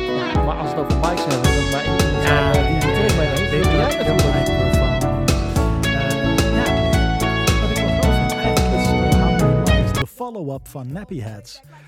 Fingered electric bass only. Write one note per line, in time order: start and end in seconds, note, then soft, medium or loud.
1.45 1.67 F#1 medium
1.86 1.97 F#1 medium
2.00 2.22 F#1 medium
2.27 2.49 F#1 medium
2.54 2.77 F#1 medium
2.81 3.04 F#1 medium
3.09 3.32 F#1 medium
3.37 3.59 E1 medium
3.64 3.87 F#1 medium
4.05 4.16 F#1 medium
4.19 4.42 F#1 medium
4.47 4.69 F#1 medium
4.73 4.96 F#1 medium
5.02 5.24 F#1 medium
5.29 5.51 F#1 medium
5.56 6.01 A1 medium
6.24 6.36 A1 medium
6.39 6.61 A1 medium
6.66 6.89 A1 medium
6.93 7.16 A1 medium
7.21 7.43 A1 medium
7.48 7.71 A1 medium
7.75 7.98 A1 medium
8.03 8.25 B1 loud
8.44 8.55 B1 medium
8.58 8.80 B1 medium
8.85 9.07 B1 medium
9.12 9.35 B1 medium
9.39 9.62 B1 medium
9.67 9.90 B1 medium
9.95 10.02 E1 medium